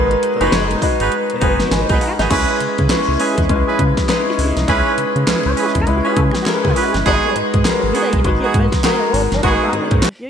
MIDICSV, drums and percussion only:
0, 0, Header, 1, 2, 480
1, 0, Start_track
1, 0, Tempo, 594059
1, 1862, Time_signature, 4, 2, 24, 8
1, 8154, End_track
2, 0, Start_track
2, 0, Title_t, "Drums"
2, 89, Note_on_c, 9, 42, 46
2, 169, Note_off_c, 9, 42, 0
2, 184, Note_on_c, 9, 42, 74
2, 265, Note_off_c, 9, 42, 0
2, 330, Note_on_c, 9, 42, 55
2, 411, Note_off_c, 9, 42, 0
2, 422, Note_on_c, 9, 38, 110
2, 425, Note_on_c, 9, 42, 65
2, 503, Note_off_c, 9, 38, 0
2, 505, Note_off_c, 9, 42, 0
2, 572, Note_on_c, 9, 42, 60
2, 653, Note_off_c, 9, 42, 0
2, 662, Note_on_c, 9, 36, 90
2, 664, Note_on_c, 9, 46, 75
2, 742, Note_off_c, 9, 36, 0
2, 745, Note_off_c, 9, 46, 0
2, 809, Note_on_c, 9, 42, 67
2, 890, Note_off_c, 9, 42, 0
2, 903, Note_on_c, 9, 42, 63
2, 984, Note_off_c, 9, 42, 0
2, 1049, Note_on_c, 9, 42, 51
2, 1129, Note_off_c, 9, 42, 0
2, 1143, Note_on_c, 9, 36, 91
2, 1143, Note_on_c, 9, 42, 74
2, 1224, Note_off_c, 9, 36, 0
2, 1224, Note_off_c, 9, 42, 0
2, 1290, Note_on_c, 9, 38, 66
2, 1293, Note_on_c, 9, 42, 49
2, 1370, Note_off_c, 9, 38, 0
2, 1374, Note_off_c, 9, 42, 0
2, 1385, Note_on_c, 9, 38, 98
2, 1385, Note_on_c, 9, 42, 68
2, 1466, Note_off_c, 9, 38, 0
2, 1466, Note_off_c, 9, 42, 0
2, 1529, Note_on_c, 9, 42, 52
2, 1532, Note_on_c, 9, 36, 107
2, 1610, Note_off_c, 9, 42, 0
2, 1613, Note_off_c, 9, 36, 0
2, 1626, Note_on_c, 9, 46, 76
2, 1707, Note_off_c, 9, 46, 0
2, 1772, Note_on_c, 9, 38, 64
2, 1772, Note_on_c, 9, 42, 52
2, 1853, Note_off_c, 9, 38, 0
2, 1853, Note_off_c, 9, 42, 0
2, 1862, Note_on_c, 9, 49, 94
2, 1863, Note_on_c, 9, 36, 103
2, 1863, Note_on_c, 9, 42, 72
2, 1943, Note_off_c, 9, 42, 0
2, 1943, Note_off_c, 9, 49, 0
2, 1944, Note_off_c, 9, 36, 0
2, 2104, Note_on_c, 9, 42, 74
2, 2185, Note_off_c, 9, 42, 0
2, 2249, Note_on_c, 9, 42, 53
2, 2251, Note_on_c, 9, 36, 90
2, 2329, Note_off_c, 9, 42, 0
2, 2332, Note_off_c, 9, 36, 0
2, 2339, Note_on_c, 9, 38, 122
2, 2342, Note_on_c, 9, 42, 70
2, 2344, Note_on_c, 9, 39, 87
2, 2420, Note_off_c, 9, 38, 0
2, 2422, Note_off_c, 9, 42, 0
2, 2425, Note_off_c, 9, 39, 0
2, 2582, Note_on_c, 9, 46, 81
2, 2663, Note_off_c, 9, 46, 0
2, 2729, Note_on_c, 9, 36, 84
2, 2729, Note_on_c, 9, 42, 69
2, 2809, Note_off_c, 9, 36, 0
2, 2809, Note_off_c, 9, 42, 0
2, 2823, Note_on_c, 9, 36, 92
2, 2823, Note_on_c, 9, 42, 66
2, 2903, Note_off_c, 9, 42, 0
2, 2904, Note_off_c, 9, 36, 0
2, 3063, Note_on_c, 9, 36, 93
2, 3064, Note_on_c, 9, 42, 73
2, 3144, Note_off_c, 9, 36, 0
2, 3144, Note_off_c, 9, 42, 0
2, 3209, Note_on_c, 9, 38, 71
2, 3211, Note_on_c, 9, 36, 91
2, 3213, Note_on_c, 9, 42, 50
2, 3290, Note_off_c, 9, 38, 0
2, 3291, Note_off_c, 9, 36, 0
2, 3294, Note_off_c, 9, 42, 0
2, 3303, Note_on_c, 9, 39, 71
2, 3304, Note_on_c, 9, 38, 90
2, 3304, Note_on_c, 9, 42, 66
2, 3383, Note_off_c, 9, 39, 0
2, 3384, Note_off_c, 9, 38, 0
2, 3385, Note_off_c, 9, 42, 0
2, 3546, Note_on_c, 9, 46, 80
2, 3626, Note_off_c, 9, 46, 0
2, 3690, Note_on_c, 9, 38, 65
2, 3690, Note_on_c, 9, 42, 57
2, 3771, Note_off_c, 9, 38, 0
2, 3771, Note_off_c, 9, 42, 0
2, 3782, Note_on_c, 9, 36, 107
2, 3782, Note_on_c, 9, 42, 72
2, 3863, Note_off_c, 9, 36, 0
2, 3863, Note_off_c, 9, 42, 0
2, 4023, Note_on_c, 9, 42, 76
2, 4104, Note_off_c, 9, 42, 0
2, 4169, Note_on_c, 9, 42, 51
2, 4250, Note_off_c, 9, 42, 0
2, 4260, Note_on_c, 9, 38, 111
2, 4262, Note_on_c, 9, 42, 65
2, 4263, Note_on_c, 9, 39, 86
2, 4341, Note_off_c, 9, 38, 0
2, 4343, Note_off_c, 9, 42, 0
2, 4344, Note_off_c, 9, 39, 0
2, 4502, Note_on_c, 9, 46, 78
2, 4583, Note_off_c, 9, 46, 0
2, 4646, Note_on_c, 9, 42, 71
2, 4648, Note_on_c, 9, 36, 87
2, 4727, Note_off_c, 9, 42, 0
2, 4728, Note_off_c, 9, 36, 0
2, 4741, Note_on_c, 9, 42, 68
2, 4822, Note_off_c, 9, 42, 0
2, 4981, Note_on_c, 9, 42, 73
2, 4982, Note_on_c, 9, 36, 99
2, 5062, Note_off_c, 9, 42, 0
2, 5063, Note_off_c, 9, 36, 0
2, 5127, Note_on_c, 9, 38, 71
2, 5130, Note_on_c, 9, 42, 46
2, 5207, Note_off_c, 9, 38, 0
2, 5211, Note_off_c, 9, 42, 0
2, 5220, Note_on_c, 9, 39, 74
2, 5223, Note_on_c, 9, 38, 94
2, 5223, Note_on_c, 9, 42, 70
2, 5301, Note_off_c, 9, 39, 0
2, 5304, Note_off_c, 9, 38, 0
2, 5304, Note_off_c, 9, 42, 0
2, 5371, Note_on_c, 9, 36, 95
2, 5451, Note_off_c, 9, 36, 0
2, 5464, Note_on_c, 9, 46, 74
2, 5545, Note_off_c, 9, 46, 0
2, 5610, Note_on_c, 9, 38, 71
2, 5610, Note_on_c, 9, 42, 50
2, 5691, Note_off_c, 9, 38, 0
2, 5691, Note_off_c, 9, 42, 0
2, 5703, Note_on_c, 9, 36, 104
2, 5703, Note_on_c, 9, 42, 72
2, 5784, Note_off_c, 9, 36, 0
2, 5784, Note_off_c, 9, 42, 0
2, 5945, Note_on_c, 9, 42, 73
2, 6026, Note_off_c, 9, 42, 0
2, 6090, Note_on_c, 9, 42, 58
2, 6092, Note_on_c, 9, 36, 94
2, 6170, Note_off_c, 9, 42, 0
2, 6172, Note_off_c, 9, 36, 0
2, 6181, Note_on_c, 9, 38, 116
2, 6181, Note_on_c, 9, 39, 82
2, 6184, Note_on_c, 9, 42, 73
2, 6262, Note_off_c, 9, 38, 0
2, 6262, Note_off_c, 9, 39, 0
2, 6265, Note_off_c, 9, 42, 0
2, 6422, Note_on_c, 9, 46, 79
2, 6502, Note_off_c, 9, 46, 0
2, 6567, Note_on_c, 9, 42, 69
2, 6568, Note_on_c, 9, 36, 92
2, 6648, Note_off_c, 9, 42, 0
2, 6649, Note_off_c, 9, 36, 0
2, 6661, Note_on_c, 9, 42, 63
2, 6663, Note_on_c, 9, 36, 88
2, 6742, Note_off_c, 9, 42, 0
2, 6744, Note_off_c, 9, 36, 0
2, 6902, Note_on_c, 9, 42, 70
2, 6903, Note_on_c, 9, 36, 99
2, 6983, Note_off_c, 9, 36, 0
2, 6983, Note_off_c, 9, 42, 0
2, 7048, Note_on_c, 9, 38, 64
2, 7050, Note_on_c, 9, 36, 90
2, 7051, Note_on_c, 9, 42, 50
2, 7128, Note_off_c, 9, 38, 0
2, 7131, Note_off_c, 9, 36, 0
2, 7132, Note_off_c, 9, 42, 0
2, 7142, Note_on_c, 9, 38, 102
2, 7142, Note_on_c, 9, 39, 82
2, 7143, Note_on_c, 9, 42, 67
2, 7222, Note_off_c, 9, 39, 0
2, 7223, Note_off_c, 9, 38, 0
2, 7223, Note_off_c, 9, 42, 0
2, 7386, Note_on_c, 9, 46, 77
2, 7467, Note_off_c, 9, 46, 0
2, 7530, Note_on_c, 9, 38, 64
2, 7530, Note_on_c, 9, 42, 57
2, 7611, Note_off_c, 9, 38, 0
2, 7611, Note_off_c, 9, 42, 0
2, 7620, Note_on_c, 9, 42, 73
2, 7622, Note_on_c, 9, 36, 104
2, 7701, Note_off_c, 9, 42, 0
2, 7703, Note_off_c, 9, 36, 0
2, 7862, Note_on_c, 9, 42, 75
2, 7943, Note_off_c, 9, 42, 0
2, 8007, Note_on_c, 9, 42, 55
2, 8010, Note_on_c, 9, 36, 93
2, 8088, Note_off_c, 9, 42, 0
2, 8090, Note_off_c, 9, 36, 0
2, 8098, Note_on_c, 9, 38, 123
2, 8100, Note_on_c, 9, 42, 72
2, 8104, Note_on_c, 9, 39, 86
2, 8154, Note_off_c, 9, 38, 0
2, 8154, Note_off_c, 9, 39, 0
2, 8154, Note_off_c, 9, 42, 0
2, 8154, End_track
0, 0, End_of_file